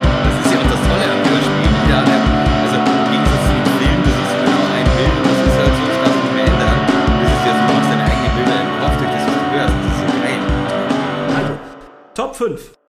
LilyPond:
<<
  \new Staff \with { instrumentName = "Overdriven electric guitar" } { \time 4/4 \key d \mixolydian \tempo 4 = 149 <g, d g b d' g'>8 <g b d' g'>8 <g, d g b d' g'>8 <g b d' g'>8 <g b d' g'>8 <g b d' g'>8 <g, d g b d' g'>8 <g b d' g'>8 | <d, a, d a fis'>8 <d a fis'>8 <d, a, d a fis'>8 <d a fis'>8 <a, d a fis'>8 <d a fis'>8 <d, a, d a fis'>8 <d a fis'>8 | <g, d g b d' g'>8 <g b d' g'>8 <g, d g b d' g'>8 <g b d' g'>8 <g b d' g'>8 <g b d' g'>8 <g, d g b d' g'>8 <g b d' g'>8 | <c g c' e' g' c''>8 <c' e' g' c''>8 <c g c' e' g' c''>8 <c' e' g' c''>8 <c' e' g' c''>8 <c' e' g' c''>8 <c g c' e' g' c''>8 <c' e' g' c''>8 |
<d, a, d a fis'>8 <d a fis'>8 <d, a, d a fis'>8 <d a fis'>8 <a, d a fis'>8 <d a fis'>8 <d, a, d a fis'>8 <d a fis'>8 | <d, a, d a fis'>8 <d a fis'>8 <a, d a fis'>8 <d a fis'>4 <d a fis'>8 <d, a, d a fis'>4 | <g, d g b d' g'>8 <g b d' g'>8 <g b d' g'>8 <g b d' g'>4 <g b d' g'>8 <g, d g b d' g'>4 | <d, a, d>8 r2. r8 | }
  \new DrumStaff \with { instrumentName = "Drums" } \drummode { \time 4/4 <cymc bd>8 <cymc bd>8 <cymc sn>8 <cymc bd>8 <cymc bd>8 cymc8 <cymc sn>8 cymc8 | <cymc bd>8 <cymc bd>8 <cymc sn>8 <cymc bd>8 <cymc bd>8 cymc8 <cymc sn>8 cymc8 | <cymc bd>8 <cymc bd>8 <cymc sn>8 <cymc bd>8 <cymc bd>8 cymc16 sn16 <cymc sn>8 cymc8 | <cymc bd>8 <cymc bd>8 <cymc sn>8 <cymc bd>8 <cymc bd>8 cymc8 <cymc sn>8 cymc8 |
<cymc bd>8 <cymc bd>8 <cymc sn>8 <cymc bd>8 <cymc bd>8 cymc16 sn16 <cymc sn>8 cymc8 | <cymc bd>8 bd8 <hho sn>8. sn16 <hho bd>8. sn16 <hho sn>4 | <hho bd>8 bd8 <hho sn>8. sn16 <hho bd>4 <hho sn>4 | sn4 r4 r4 r4 | }
>>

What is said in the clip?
das ist ja auch das Tolle an Hörspielen. Jeder hat ja, also im Gegensatz zu einem Film, da siehst du genau ein Bild und das ist halt so, das kannst du nicht mehr ändern. Ist es ja so, du machst deine eigenen Bilder im Kopf durch das, was du hörst. Und das ist ja geil. Ja, also, Top 5.